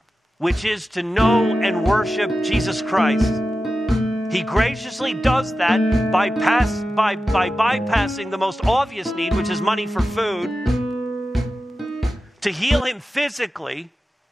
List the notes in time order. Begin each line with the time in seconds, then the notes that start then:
0.50 kick
1.18 B2 F#3 A3 D#4 F#4, kick
1.86 B2, kick
2.30 D#4
2.53 B2, kick
2.97 A3
3.20 B2, kick
3.65 D#4
3.88 B2 A3, kick
4.56 B2, kick
5.00 D#4
5.24 B2, kick
5.68 A3
5.92 B2, kick
6.36 D#4
6.60 E2 G#3, kick
7.27 F#2, kick
7.71 G#2
7.95 A2 C#4, kick
8.62 A2, kick
9.05 E4
9.31 E2 G#3, kick
9.98 E2, kick
10.42 D4
10.66 B2 B3, kick
11.35 B2, kick
11.79 D#4
12.03 E2, kick
12.71 E2 B3, kick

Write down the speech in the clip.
which is to know and worship Jesus Christ. He graciously does that by, pass, by, by bypassing the most obvious need, which is money for food, to heal him physically